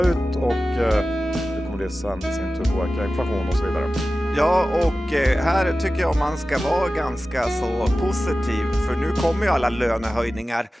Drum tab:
HH |x-xx-x|x-xx-x|x-xx-x|x-xx-x|
SD |---o--|---o--|---o--|---o--|
BD |o-o---|o-o--o|o-o---|o-o---|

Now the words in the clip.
ut och eh, hur kommer det sen i sin tur påverka inflation och så vidare? Ja, och eh, här tycker jag man ska vara ganska så positiv, för nu kommer ju alla lönehöjningar